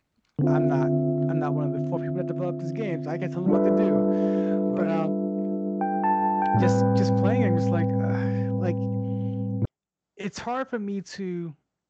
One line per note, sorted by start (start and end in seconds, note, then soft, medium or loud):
0.39 3.44 D3 medium
0.39 3.45 C4 medium
0.44 3.47 F4 medium
0.44 3.48 E5 medium
3.46 6.13 G3 medium
3.46 6.14 D4 medium
3.46 6.15 F4 medium
3.51 6.15 A4 medium
3.51 6.16 B4 medium
3.51 6.17 E5 medium
5.81 6.02 G5 medium
6.04 6.40 A5 medium
6.42 6.78 G5 medium
6.54 9.59 A2 medium
6.54 9.61 G3 medium
6.59 9.62 C4 medium
6.59 9.63 B4 medium
9.62 9.65 A2 medium